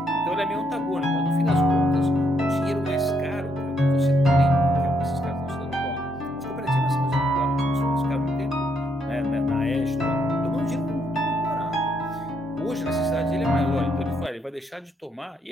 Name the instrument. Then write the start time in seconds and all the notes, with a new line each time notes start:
harp
Already playing: A1 A2 B3 E4 E5 B5
0.06 D#4 A5
0.31 E4
0.54 C#4
0.78 B3
1.03 E3 G#5
1.25 C#4
1.47 F#1 F#2 F#5
1.70 G#4
1.93 A3
2.15 B3
2.39 A3 E5
2.62 G#4
2.85 F#4 D#5
3.08 G#4
3.32 C#4
3.56 A3
3.77 C#3 C#5
4.03 C#4
4.25 F1 F2 F5
4.51 G4
4.75 A3
5.00 B3
5.23 A3
5.48 G4
5.72 F4 G5
5.96 G4
6.20 D4
6.44 A3
6.67 C3 A5
6.90 D4
7.12 C#2 B5
7.35 F4
7.58 G#3 C#6
7.80 A#3
8.04 G#3
8.27 F4
8.51 D#4 D#6
8.76 F4
9.00 C#4
9.24 G#3
9.48 G#2
9.74 C#4
10.00 A1 E5
10.30 E4
10.58 G#3
10.88 A3
11.15 G#3 A5
11.44 E4
11.73 D#4 G#5
12.00 E4
12.28 C#4
12.57 G#3
12.86 E2 D#5
13.15 C#4
13.44 F1 F2 F5
13.77 D4
14.05 G#3